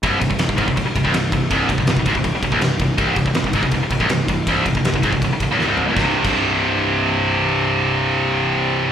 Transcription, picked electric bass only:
0.03 0.20 C1 medium
0.21 0.30 C1 medium
0.30 0.39 C1 medium
0.41 0.48 C1 medium
0.49 0.58 C1 medium
0.58 0.67 G#1 loud
0.68 0.76 C1 medium
0.77 0.85 C1 medium
0.86 muted picked electric bass stroke soft
0.95 1.04 C1 medium
1.05 1.12 C1 loud
1.13 1.30 C1 medium
1.32 1.49 C1 medium
1.51 1.68 C1 medium
1.69 1.77 C1 medium
1.78 1.86 C1 medium
1.87 1.96 C1 medium
1.96 2.05 C1 medium
2.06 2.15 G#1 medium
2.15 2.24 C1 medium
2.24 2.33 C1 medium
2.33 muted picked electric bass stroke soft
2.42 2.51 C1 medium
2.51 2.60 C1 medium
2.62 2.79 C1 medium
2.80 2.97 C1 medium
2.98 3.15 C1 medium
3.16 3.25 C1 medium
3.25 3.34 C1 medium
3.34 3.43 C1 medium
3.44 3.53 C1 medium
3.53 3.62 G#1 loud
3.63 3.71 C1 medium
3.72 3.80 C1 medium
3.80 muted picked electric bass stroke soft
3.90 3.99 C1 medium
4.00 4.08 C1 loud
4.09 4.27 C1 medium
4.29 4.46 C1 medium
4.47 4.64 C1 medium
4.66 4.74 C1 medium
4.75 4.84 C1 medium
4.84 4.93 C1 medium
4.94 5.02 C1 medium
5.03 5.12 G#1 medium
5.12 5.21 C1 medium
5.22 5.30 C1 medium
5.31 muted picked electric bass stroke soft
5.40 5.49 C1 medium
5.49 5.58 C#1 loud
5.59 5.67 D#1 loud
5.68 5.86 C1 loud
5.87 5.96 C#1 loud
5.96 6.07 C1 loud
6.24 8.91 C1 medium

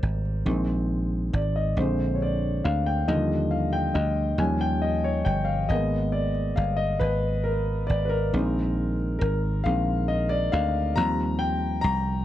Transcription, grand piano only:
0.00 0.47 C5 medium
0.00 0.48 D5 medium
0.45 1.73 D#3 soft
0.45 1.73 G#3 soft
0.45 1.73 C4 medium
1.33 1.38 D5 medium
1.56 1.76 D#5 medium
1.77 3.04 D3 soft
1.77 3.05 G#3 soft
1.77 3.05 C4 medium
1.77 2.15 C5 medium
2.15 2.21 C#5 medium
2.22 2.66 D5 medium
2.64 2.87 F5 medium
2.86 3.09 G5 medium
3.08 3.67 D3 medium
3.08 3.66 F3 medium
3.08 3.67 G3 soft
3.08 3.53 D#5 medium
3.51 3.72 F5 medium
3.73 3.96 G5 medium
3.94 4.36 D#5 medium
4.39 5.67 F3 soft
4.39 5.67 G3 soft
4.39 5.68 C#4 medium
4.39 4.62 G#5 medium
4.61 4.84 G5 medium
4.82 5.05 D#5 medium
5.04 5.27 C#5 medium
5.25 5.48 G5 medium
5.45 5.69 F5 medium
5.69 6.29 G#3 medium
5.69 6.29 A#3 soft
5.69 6.29 B3 medium
5.69 6.15 D#5 medium
6.12 6.59 D5 medium
6.56 6.80 F5 medium
6.77 6.82 D#5 medium
7.00 7.46 B4 medium
7.44 7.90 A#4 medium
7.87 8.04 D5 medium
8.05 8.12 B4 medium
8.09 8.94 A#4 medium
8.33 9.61 D#3 medium
8.33 9.61 G#3 soft
8.33 9.61 C4 medium
9.19 9.65 A#4 medium
9.64 10.05 D#3 soft
9.64 10.05 G#3 soft
9.64 10.05 C4 soft
9.64 10.10 F5 medium
10.08 10.31 D#5 medium
10.29 10.53 D5 loud
10.52 10.98 F5 loud
10.96 11.55 F3 medium
10.96 11.55 G3 soft
10.96 11.55 C4 medium
10.96 11.41 A#5 loud
11.39 11.80 G5 medium
11.81 11.92 A#5 loud

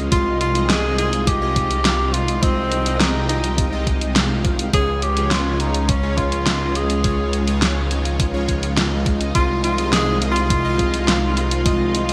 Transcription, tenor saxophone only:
0.12 0.39 F4 loud
0.41 0.71 F4 loud
0.69 0.98 G#4 loud
0.98 1.28 G#4 loud
1.27 2.15 G4 loud
2.13 2.44 F4 loud
2.42 3.01 C4 loud
3.00 3.28 D#4 medium
3.29 3.83 D#4 medium
4.74 5.04 G#4 loud
5.03 5.33 G4 loud
5.32 5.62 F4 loud
5.60 5.91 D#4 loud
5.89 6.19 C#4 loud
6.18 6.77 F4 loud
6.76 7.62 G#4 loud
9.35 9.62 F4 loud
9.64 9.91 F4 loud
9.93 10.19 G#4 loud
10.31 11.33 F4 loud
11.37 12.12 F4 medium

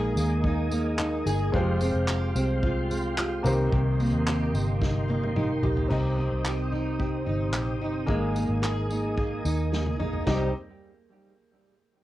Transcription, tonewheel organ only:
0.00 1.52 A#4 medium
0.00 1.50 D#5 medium
0.00 1.52 G#5 medium
0.00 1.50 D#6 medium
1.53 3.43 G#3 medium
1.53 3.43 F5 medium
1.53 5.86 G5 medium
1.53 3.43 C6 medium
3.45 5.88 A#4 medium
3.45 5.88 D#5 medium
3.45 5.88 C6 medium
5.90 8.06 C5 medium
5.90 8.06 D#5 medium
5.90 8.06 G5 medium
5.90 10.23 D#6 medium
8.08 10.25 A#4 medium
8.08 10.25 D#5 medium
8.08 10.24 G#5 medium
10.26 10.52 C4 medium
10.26 10.52 D#4 medium
10.26 10.52 G4 medium
10.26 10.52 D#5 medium
10.26 10.52 G5 medium

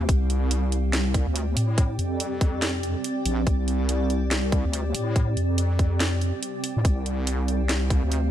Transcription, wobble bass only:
0.09 1.26 C2 loud
1.27 1.56 D2 medium
1.57 1.98 A2 medium
1.99 2.95 F2 medium
3.26 3.45 A#1 medium
4.65 4.94 D2 loud
4.95 5.36 A2 medium
5.37 6.33 F2 medium
6.77 6.84 A2 medium
6.85 8.02 C2 loud
8.03 8.31 D2 medium

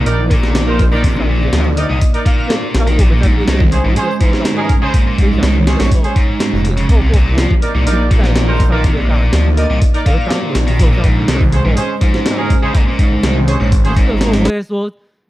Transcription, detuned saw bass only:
0.06 1.49 A#1 medium
1.53 1.85 D2 loud
1.90 1.99 C2 loud
2.75 3.44 A#1 medium
3.48 3.80 C2 loud
3.85 3.94 A#1 loud
5.31 5.41 C2 soft
5.43 5.76 C2 loud
5.80 5.89 A#1 loud
6.53 6.85 F1 loud
6.89 7.46 C2 loud
7.75 7.84 C2 loud
7.87 9.29 A#1 medium
9.33 9.66 D2 loud
9.70 9.79 C2 loud
10.55 11.24 A#1 medium
11.28 11.61 C2 loud
11.65 11.74 A#1 loud
13.12 13.21 C2 soft
13.23 13.56 C2 loud
13.60 13.74 A#1 loud
13.72 14.50 G#1 medium

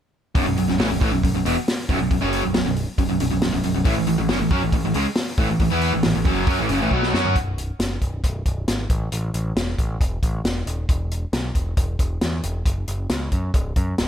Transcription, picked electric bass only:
0.36 0.46 B0 medium
0.46 0.57 B0 medium
0.57 0.67 B0 medium
0.69 0.79 B0 medium
0.80 0.90 A1 medium
0.90 1.00 B0 medium
1.01 1.11 A1 medium
1.12 1.22 B0 medium
1.24 1.33 B0 medium
1.34 1.44 B0 medium
1.46 1.55 E1 medium
1.89 1.99 B0 medium
2.00 2.10 B0 medium
2.11 2.21 B0 medium
2.23 2.42 F#1 loud
2.45 2.54 B0 medium
2.55 2.65 B0 medium
2.66 2.86 B0 medium
2.98 3.08 B0 medium
3.10 3.19 B0 medium
3.21 3.30 B0 medium
3.32 3.42 B0 medium
3.43 3.52 B0 medium
3.53 3.63 B0 medium
3.63 3.74 B0 medium
3.75 3.85 B0 medium
3.85 3.96 A1 medium
3.97 4.07 A1 medium
4.08 4.18 A1 medium
4.19 4.29 A1 medium
4.29 4.39 F#1 medium
4.40 4.50 A1 medium
4.51 4.61 F#2 medium
4.63 4.72 A1 medium
4.72 4.83 A1 medium
4.84 4.94 A1 medium
4.95 5.05 C#2 medium
5.38 5.48 A1 medium
5.50 5.59 A1 medium
5.60 5.70 A1 medium
5.72 5.92 E2 medium
5.94 6.04 A1 medium
6.05 6.15 A1 medium
6.16 6.25 A1 medium
6.25 6.46 F#1 medium
6.47 6.58 F#2 medium
6.59 6.69 A1 medium
6.70 6.80 F#1 medium
6.82 6.90 A1 medium
6.91 7.12 B1 medium
7.14 7.34 F#2 medium
7.36 7.71 B0 medium
7.79 7.97 F#1 medium
8.02 8.19 B0 medium
8.24 8.41 B0 medium
8.46 8.63 B0 medium
8.68 8.85 G#1 medium
8.90 9.07 A1 medium
9.12 9.30 A1 medium
9.34 9.51 A1 medium
9.56 9.73 E1 medium
9.79 9.96 A1 medium
10.00 10.18 E1 medium
10.23 10.40 A1 medium
10.44 10.62 E1 medium
10.66 10.84 D#1 medium
10.89 11.24 E1 medium
11.33 11.50 B1 medium
11.55 11.73 E1 medium
11.77 11.95 E1 medium
11.99 12.17 E1 medium
12.23 12.40 E2 medium
12.44 12.61 E1 medium
12.66 12.83 F#1 medium
12.88 13.05 F#1 medium
13.10 13.28 C#2 medium
13.32 13.50 F#2 medium
13.54 13.72 C#1 medium
13.77 13.94 F#2 medium
13.99 14.07 C#1 medium

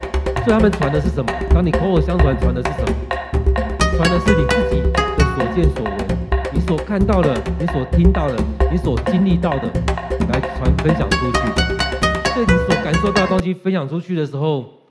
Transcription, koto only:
3.81 3.87 D#5 medium
4.05 5.70 C#5 medium
4.28 4.50 B4 medium
4.50 6.28 B4 loud
4.97 6.94 G#4 medium
5.20 7.31 F#4 medium
11.12 12.25 C#5 medium
11.35 12.03 D#5 medium
11.58 11.80 F#5 loud
11.80 13.20 F#5 medium
12.03 13.40 D#5 medium
12.25 12.93 C#5 medium
12.49 12.71 B4 medium
12.72 13.16 B4 medium
12.94 13.40 C#5 medium
13.16 13.40 B4 medium

